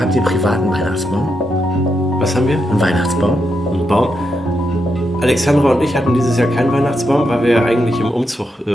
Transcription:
0.05 F#2 F#5
0.18 A#5
0.31 C#4 F#4
0.43 C#5
0.55 F#4
0.68 A#5
0.81 C#5
0.91 F#4
1.05 A#5
1.16 G#5
1.28 C#4 A#5
1.40 C#5
1.50 F#2 F#5
1.63 A#5
1.75 C#3 F#4
1.86 C#5
1.98 F#4
2.12 A#5
2.23 C#5
2.35 F#4
2.47 A#5
2.58 G#5
2.70 C#4 A#5
2.81 C#5
2.93 F2 G#5
3.05 B5
3.16 C#4 G#4
3.29 C#5
3.40 G#4
3.52 B5
3.66 C#5
3.79 G#4
3.93 B5
4.06 A#5
4.19 C#4 B5
4.33 C#5
4.45 F2 G#5
4.59 B5
4.73 F3 G#4
4.86 C#5
5.01 G#4
5.14 B5
5.28 C#5
5.42 G#4
5.55 B5
5.69 A#5
5.80 C#4 B5
5.95 C#5
6.06 A#2 C#6
6.19 F3 F5
6.30 D#5
6.39 C#4 C#6
6.56 F5
6.68 C#6
6.81 F5
6.94 F4
7.06 C#4 F5
7.18 F3 C#6
7.30 F5
7.39 C#4 F4
7.56 A#2 C#6 F6
7.62 C#7
7.68 F5
7.73 F3
7.80 D#5
7.88 C#4
7.93 C#6
8.04 F5

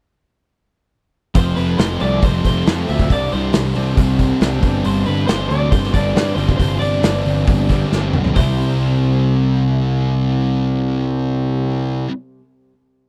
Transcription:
1.35 F1 F2 C3 F3 A3 C4 C5, kick, open hi-hat
1.56 F1 A4 B4, open hi-hat
1.78 F1 F4 C5, snare, open hi-hat
2.00 C2 F2 C3 F3 G3 A3 C4 D5, open hi-hat
2.22 F1 C4 C5, kick, open hi-hat
2.45 F1 F4 C5, kick, open hi-hat
2.65 F2 C3 F3 A3 C4 A4, snare, open hi-hat
2.87 D2 F4 E5, open hi-hat
2.99 kick
3.09 C2 C3 G3 C4 D4 D5, kick, open hi-hat
3.32 C2 D4 C5, open hi-hat
3.53 C2 C4, snare, open hi-hat
3.74 C2 C3 G3 C4 D4, open hi-hat
3.97 C2 G3, kick, open hi-hat
4.19 C4, kick, open hi-hat
4.41 C2 C3 G3 C4 D4, snare, open hi-hat
4.61 G1 G2 D3 G3 C4 D4, kick, open hi-hat
4.84 G1 G2 C5, open hi-hat
5.06 G1 D4 B4, open hi-hat
5.27 G1 G2 D3 G3 C4 D4 C5, snare, open hi-hat
5.49 D2 D3 D5, open hi-hat
5.71 G1 G3 C5, kick, open hi-hat
5.84 snare
5.92 G1 G2 D3 G3 C4 D4 D5, kick, open hi-hat
6.15 G2 D4, snare, open hi-hat
6.35 G1 G2 D3 G3 C4 C5, open hi-hat
6.39 C4 D4
6.49 kick
6.57 G1 G2 C5, kick, open hi-hat
6.79 G1 D4 D5, open hi-hat
7.02 G1 G2 D3 G3 C4 D4, snare, open hi-hat
7.25 G1 D3, open hi-hat
7.47 G1 G3, kick, open hi-hat
7.68 G2 D3 G3 C4 D4, kick, open hi-hat
7.92 G1 D4, snare
8.13 B1 C4, mid tom
8.24 floor tom
8.34 C2 C3 G3 C4 C5, kick, floor tom, open hi-hat
8.38 C4 E4

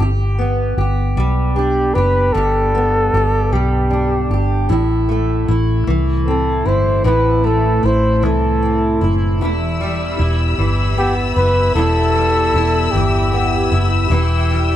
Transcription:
0.00 G1 G4
0.39 B3
0.77 G1 G4
1.17 B1 G3
1.56 D4 G4
1.94 F#1 G4 B4
2.33 G1 G2 G4 A4
2.75 B3
3.13 G1 G4
3.52 B1 G3 G4
3.91 D4
4.30 G1 G4
4.69 A1 A2 E4
5.09 A3
5.48 A1 E4
5.87 C2 E3
6.28 C4 A4
6.65 G1 E4 C5
7.04 A1 A2 E4 B4
7.44 A3 A4
7.83 A1 E4 C5
8.23 C2 E3 A4
8.62 C4
9.01 F#1 E4
9.41 E1 E2 E4 G4 E5 B5 E6
9.81 G3
10.19 E1 E4
10.58 G1 E3
10.98 B3 G4
11.36 F#1 E4 B4
11.75 E1 E2 E4 A4
12.15 G3
12.54 E1 E4
12.91 G1 E3 G4
13.33 B3
13.72 F#1 E4
14.10 E1 E3 E4 G5
14.51 G3

